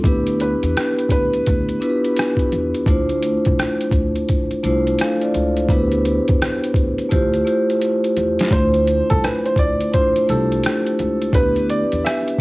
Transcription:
0.04 0.53 D2 loud
0.04 1.24 B3 medium
0.04 1.24 D4 medium
0.04 1.25 E4 medium
0.04 1.25 G4 medium
0.04 1.26 B4 medium
0.04 kick loud
0.04 closed hi-hat medium
0.27 closed hi-hat soft
0.40 1.07 B4 medium
0.40 closed hi-hat medium
0.63 0.74 E2 medium
0.63 closed hi-hat soft
0.77 cross-stick loud
0.77 closed hi-hat medium
0.99 closed hi-hat medium
1.09 1.40 D2 medium
1.09 2.83 B4 medium
1.09 kick medium
1.09 closed hi-hat medium
1.33 closed hi-hat soft
1.46 1.77 D2 medium
1.46 kick medium
1.46 closed hi-hat medium
1.69 closed hi-hat soft
1.80 2.73 B3 medium
1.80 2.73 D4 medium
1.80 2.74 E4 medium
1.80 1.90 F4 medium
1.80 2.75 B4 medium
1.80 closed hi-hat medium
1.90 2.77 G4 medium
2.04 closed hi-hat soft
2.17 cross-stick loud
2.17 closed hi-hat medium
2.37 kick medium
2.37 closed hi-hat soft
2.52 2.71 E2 medium
2.52 closed hi-hat medium
2.74 closed hi-hat soft
2.86 3.35 D2 loud
2.86 4.06 A3 medium
2.86 4.07 D4 medium
2.86 4.07 E4 medium
2.86 4.08 F4 medium
2.86 4.08 C5 medium
2.86 kick loud
2.86 closed hi-hat medium
3.09 closed hi-hat soft
3.23 closed hi-hat medium
3.45 3.57 C2 medium
3.45 kick loud
3.45 closed hi-hat medium
3.59 cross-stick loud
3.59 closed hi-hat medium
3.81 closed hi-hat soft
3.91 4.22 D2 medium
3.91 kick medium
3.91 closed hi-hat medium
4.16 closed hi-hat soft
4.29 kick medium
4.29 closed hi-hat medium
4.51 muted upright bass stroke soft
4.51 closed hi-hat soft
4.63 4.93 C2 medium
4.63 5.55 A3 medium
4.63 5.56 D4 medium
4.63 4.99 E4 medium
4.63 5.00 F4 medium
4.63 5.00 C5 loud
4.63 closed hi-hat medium
4.87 closed hi-hat soft
4.99 5.21 A4 medium
4.99 5.21 F5 medium
4.99 cross-stick loud
4.99 closed hi-hat medium
5.22 5.55 F4 medium
5.22 5.55 D5 medium
5.22 closed hi-hat soft
5.34 5.64 C#2 medium
5.34 closed hi-hat medium
5.57 5.90 C5 medium
5.57 closed hi-hat soft
5.69 6.18 D2 loud
5.69 6.89 B3 medium
5.69 6.89 D4 medium
5.69 6.90 E4 medium
5.69 5.78 F#4 medium
5.69 6.91 B4 medium
5.69 kick loud
5.69 closed hi-hat medium
5.78 6.94 G4 medium
5.92 closed hi-hat soft
6.05 closed hi-hat medium
6.28 6.39 E2 medium
6.28 kick loud
6.28 closed hi-hat medium
6.42 cross-stick loud
6.42 closed hi-hat medium
6.64 closed hi-hat soft
6.74 7.05 D2 medium
6.74 kick medium
6.74 closed hi-hat medium
6.98 closed hi-hat soft
7.09 7.41 D2 loud
7.09 7.41 A3 medium
7.09 7.41 E4 medium
7.09 7.42 F4 medium
7.09 7.42 G4 medium
7.09 7.42 C5 loud
7.09 kick medium
7.09 closed hi-hat medium
7.34 closed hi-hat soft
7.45 8.37 A3 medium
7.45 8.38 E4 medium
7.45 8.38 F4 medium
7.45 8.39 G4 medium
7.45 8.39 C5 loud
7.45 closed hi-hat medium
7.70 closed hi-hat soft
7.82 closed hi-hat medium
8.04 closed hi-hat soft
8.17 8.35 E2 medium
8.17 closed hi-hat medium
8.39 snare medium
8.39 closed hi-hat medium
8.51 9.00 D2 loud
8.51 9.71 A3 medium
8.51 9.71 D4 medium
8.51 9.72 E4 medium
8.51 9.72 F4 medium
8.51 9.06 C5 medium
8.51 9.73 C5 medium
8.51 kick loud
8.51 closed hi-hat medium
8.74 closed hi-hat soft
8.87 closed hi-hat medium
9.10 9.22 C2 medium
9.10 9.23 A4 medium
9.10 kick loud
9.10 closed hi-hat soft
9.24 9.43 B4 medium
9.24 cross-stick loud
9.24 closed hi-hat medium
9.46 9.57 C5 medium
9.46 closed hi-hat soft
9.56 9.87 D2 medium
9.56 9.90 D5 medium
9.56 kick medium
9.56 closed hi-hat medium
9.81 closed hi-hat soft
9.91 10.23 A3 medium
9.91 10.23 D4 medium
9.91 10.24 E4 medium
9.91 10.24 F4 medium
9.91 10.25 C5 medium
9.91 kick medium
9.91 closed hi-hat medium
10.16 muted upright bass stroke soft
10.16 closed hi-hat soft
10.27 10.59 C2 medium
10.27 11.20 A3 medium
10.27 11.20 D4 medium
10.27 11.21 E4 medium
10.27 11.21 F4 medium
10.27 11.22 G4 medium
10.27 11.31 A4 medium
10.27 closed hi-hat medium
10.52 closed hi-hat soft
10.64 cross-stick loud
10.64 closed hi-hat medium
10.87 closed hi-hat soft
10.99 11.29 C#2 medium
10.99 closed hi-hat medium
11.22 closed hi-hat medium
11.33 11.82 D2 loud
11.33 12.40 B3 medium
11.33 12.40 D4 medium
11.33 12.40 E4 medium
11.33 12.40 G4 medium
11.33 11.66 B4 loud
11.33 12.40 B4 medium
11.33 kick loud
11.33 closed hi-hat medium
11.56 closed hi-hat soft
11.70 12.01 D5 medium
11.70 closed hi-hat medium
11.92 12.03 E2 medium
11.92 closed hi-hat medium
12.05 12.36 E5 medium
12.05 cross-stick loud
12.05 closed hi-hat medium
12.28 closed hi-hat medium

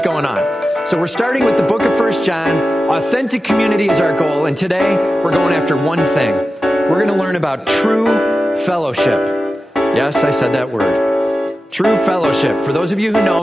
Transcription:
0.00 0.33 E5 loud
0.10 0.26 B3 medium
0.10 0.27 D4 medium
0.10 0.27 E4 medium
0.10 0.27 G4 medium
0.36 0.60 B3 medium
0.36 0.61 D4 medium
0.36 0.61 E4 medium
0.36 0.61 A4 medium
0.36 0.61 D5 loud
0.62 1.11 D5 medium
0.75 1.00 B3 medium
0.75 1.00 D4 medium
0.75 1.00 E4 medium
0.75 1.00 A4 medium
1.14 1.31 B3 medium
1.14 1.31 D4 medium
1.14 1.31 E4 medium
1.14 1.31 G4 medium
1.41 1.65 C#4 medium
1.41 1.65 E4 medium
1.41 1.65 G4 medium
1.41 1.65 A4 medium
1.41 1.65 C#5 loud
1.79 2.20 C#4 medium
1.79 2.20 E4 medium
1.79 2.20 G4 medium
1.79 2.21 A4 medium
1.79 2.21 C#5 loud
2.45 3.10 C#4 medium
2.45 3.10 E4 medium
2.45 3.10 G4 medium
2.45 3.10 A4 medium
2.45 3.10 C#5 loud
3.49 3.74 C#4 medium
3.49 3.74 E4 medium
3.49 3.74 G4 medium
3.49 3.74 A4 medium
3.49 3.74 C#5 loud
3.88 4.45 C#4 medium
3.88 4.46 E4 medium
3.88 4.46 G4 medium
3.88 4.46 A4 medium
3.88 4.46 E5 loud
4.79 5.28 C#4 medium
4.79 5.29 E4 medium
4.79 5.29 G4 medium
4.79 5.29 A4 medium
4.79 5.29 C#5 loud
5.32 5.84 C#4 loud
5.32 5.84 D4 medium
5.32 5.84 F#4 medium
5.32 5.84 A4 medium
5.32 5.84 C#5 loud
5.97 6.38 C#4 medium
5.97 6.38 D4 medium
5.97 6.38 F#4 medium
5.97 6.38 A4 medium
5.97 6.38 C#5 loud
6.62 7.27 C#4 medium
6.62 7.28 D4 medium
6.62 7.27 F#4 medium
6.62 7.28 A4 medium
6.62 7.28 C#5 loud
7.67 7.91 D4 medium
7.67 7.91 E4 medium
7.67 7.91 G4 medium
7.67 7.91 B4 medium
7.67 7.91 D5 loud
8.05 8.63 D4 medium
8.05 8.63 E4 medium
8.05 8.63 G4 medium
8.05 8.63 B4 medium
8.05 8.63 D5 loud
8.97 9.46 D4 medium
8.97 9.46 E4 medium
8.97 9.46 G4 medium
8.97 9.46 B4 medium
8.97 9.46 D5 loud
9.76 10.00 C#4 medium
9.76 10.00 E4 medium
9.76 10.00 G4 medium
9.76 10.00 A4 medium
9.76 10.00 C#5 loud
10.15 10.55 C#4 medium
10.15 10.55 E4 medium
10.15 10.55 G4 medium
10.15 10.56 A4 medium
10.15 10.56 E5 loud
10.80 11.45 C#4 medium
10.80 11.45 E4 medium
10.80 11.45 G4 medium
10.80 11.45 A4 medium
10.80 11.45 C#5 loud
11.84 12.09 C#4 medium
11.84 12.09 E4 medium
11.84 12.09 G4 medium
11.84 12.09 A4 medium
11.84 12.09 E5 loud
12.23 12.80 C#4 medium
12.23 12.80 E4 medium
12.23 12.80 G4 medium
12.23 12.80 A4 medium
12.23 12.81 C#5 loud
13.14 13.39 C#4 loud
13.14 13.39 E4 medium
13.14 13.39 G4 medium
13.14 13.39 A4 medium
13.14 13.39 E5 loud

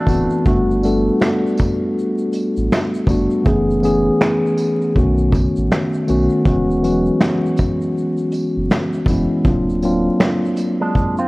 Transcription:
0.00 0.44 A3 medium
0.00 0.43 D4 medium
0.07 0.27 D1 medium
0.07 0.38 E3 medium
0.07 0.38 A3 medium
0.07 0.39 B3 medium
0.07 0.39 C4 medium
0.07 0.39 F#4 medium
0.07 kick medium
0.07 closed hi-hat medium
0.07 tambourine medium
0.07 shaker soft
0.30 shaker soft
0.45 1.10 G1 loud
0.45 0.76 G3 medium
0.45 0.76 A3 medium
0.45 0.77 B3 medium
0.45 0.77 D4 medium
0.45 0.77 F#4 loud
0.45 kick loud
0.45 shaker medium
0.71 shaker soft
0.83 1.98 G3 medium
0.83 1.98 A3 medium
0.83 1.99 B3 medium
0.83 1.99 D4 medium
0.83 1.99 A4 medium
0.83 closed hi-hat medium
0.83 tambourine medium
0.83 shaker soft
1.21 finger snap loud
1.21 snare loud
1.21 shaker medium
1.47 shaker soft
1.57 kick medium
1.57 closed hi-hat medium
1.57 tambourine medium
1.57 shaker soft
1.99 shaker soft
2.18 shaker soft
2.33 closed hi-hat medium
2.33 tambourine soft
2.33 shaker soft
2.57 2.69 A1 medium
2.57 shaker soft
2.72 finger snap medium
2.72 snare loud
2.72 shaker medium
2.94 shaker medium
3.07 3.27 G1 medium
3.07 3.39 G3 medium
3.07 3.39 A3 medium
3.07 3.39 B3 medium
3.07 3.40 D4 medium
3.07 3.40 F#4 medium
3.07 kick loud
3.07 closed hi-hat medium
3.07 tambourine medium
3.07 shaker soft
3.30 shaker soft
3.44 4.10 F#1 loud
3.44 3.75 E3 medium
3.44 3.76 A3 medium
3.44 3.76 B3 medium
3.44 3.76 C#4 medium
3.44 3.77 G#4 medium
3.44 kick loud
3.44 shaker medium
3.71 shaker soft
3.82 4.95 E3 medium
3.82 4.94 A3 medium
3.82 4.94 B3 medium
3.82 4.95 C#4 medium
3.82 4.97 G#4 medium
3.82 closed hi-hat medium
3.82 tambourine medium
3.82 shaker soft
4.21 finger snap loud
4.21 snare loud
4.21 shaker medium
4.46 shaker soft
4.57 closed hi-hat medium
4.57 tambourine medium
4.57 shaker soft
4.82 shaker soft
4.95 5.47 B1 loud
4.95 5.03 C#3 medium
4.95 5.89 A3 medium
4.95 5.89 B3 medium
4.95 5.89 C#4 medium
4.95 5.90 F#4 medium
4.95 kick medium
4.95 shaker soft
5.01 5.92 D#3 medium
5.18 shaker soft
5.32 kick medium
5.32 closed hi-hat medium
5.32 tambourine soft
5.32 shaker soft
5.56 5.69 A1 medium
5.56 shaker soft
5.71 finger snap medium
5.71 snare loud
5.71 shaker medium
5.94 shaker medium
6.08 6.29 B1 medium
6.08 6.39 D#3 medium
6.08 6.39 A3 medium
6.08 6.39 B3 medium
6.08 6.40 C#4 medium
6.08 6.40 F#4 medium
6.08 closed hi-hat medium
6.08 tambourine medium
6.08 shaker soft
6.30 shaker soft
6.45 7.10 E1 loud
6.45 6.76 E3 medium
6.45 6.76 G#3 medium
6.45 6.77 B3 medium
6.45 6.77 C#4 medium
6.45 6.77 F#4 medium
6.45 kick loud
6.45 shaker medium
6.71 shaker soft
6.82 7.98 E3 medium
6.82 6.91 F#3 medium
6.82 7.98 B3 medium
6.82 7.98 C#4 medium
6.82 7.99 F#4 medium
6.82 closed hi-hat medium
6.82 tambourine soft
6.82 shaker soft
6.89 8.01 G#3 medium
7.06 shaker soft
7.21 finger snap loud
7.21 snare loud
7.21 shaker medium
7.46 shaker soft
7.57 kick medium
7.57 closed hi-hat medium
7.57 tambourine medium
7.57 shaker soft
7.81 shaker soft
7.98 shaker soft
8.17 shaker soft
8.32 closed hi-hat medium
8.32 tambourine soft
8.32 shaker soft
8.57 8.69 F#1 medium
8.71 finger snap medium
8.71 snare loud
8.71 shaker medium
8.93 shaker medium
9.06 9.27 E1 medium
9.06 9.38 E3 medium
9.06 9.38 G#3 medium
9.06 9.39 B3 medium
9.06 9.39 C#4 medium
9.06 9.39 E4 medium
9.06 kick medium
9.06 closed hi-hat medium
9.06 tambourine medium
9.06 shaker soft
9.45 10.09 D1 loud
9.45 9.76 F#3 medium
9.45 9.77 A#3 medium
9.45 9.77 C4 medium
9.45 9.77 D4 medium
9.45 9.78 F4 medium
9.45 kick loud
9.45 shaker medium
9.70 shaker soft
9.83 10.98 F#3 medium
9.83 10.98 A#3 medium
9.83 10.99 C4 medium
9.83 10.99 D4 medium
9.83 10.99 F4 medium
9.83 closed hi-hat medium
9.83 tambourine soft
9.83 shaker soft
10.20 finger snap loud
10.20 snare loud
10.20 shaker medium
10.45 shaker soft
10.56 closed hi-hat medium
10.56 tambourine medium
10.56 shaker soft
10.81 11.17 G#3 medium
10.81 11.17 D4 medium
10.95 kick medium
10.95 shaker soft
11.17 11.28 C4 medium
11.17 11.28 F4 medium
11.17 shaker soft

